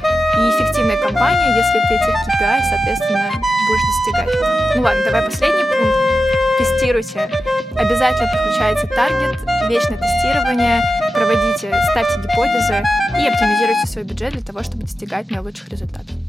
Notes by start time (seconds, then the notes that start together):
0.04 D#5
0.74 D5
1.02 C5
1.16 F5
2.01 D#5
2.15 A5
2.29 G5
3.01 D5
3.15 G5
3.30 C6
3.43 B5
4.14 F5
4.27 B4
4.42 D#5
4.70 D5
4.85 C5
5.13 D#5
5.42 D5
5.71 C5
7.17 D#5
7.32 D5
7.46 C5
7.77 D#5
8.20 F5
8.33 D#5
8.75 D5
8.91 C5
9.48 F5
9.61 D#5
9.75 D5
10.02 F5
10.45 G5
10.59 F5
11.01 D#5
11.15 D5
11.72 F5
11.88 D#5
12.02 D5
12.29 F5
12.72 G5
12.84 G#5
13.00 G5
13.14 F5
13.42 G#5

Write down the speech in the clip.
И эффективная компания, если ты этих KPI, соответственно, будешь достигать. Ну ладно, давай последний пункт. Тестируйте. Обязательно подключайте таргет, вечное тестирование, проводите, ставьте гипотезы и оптимизируйте свой бюджет для того, чтобы достигать наилучших результатов.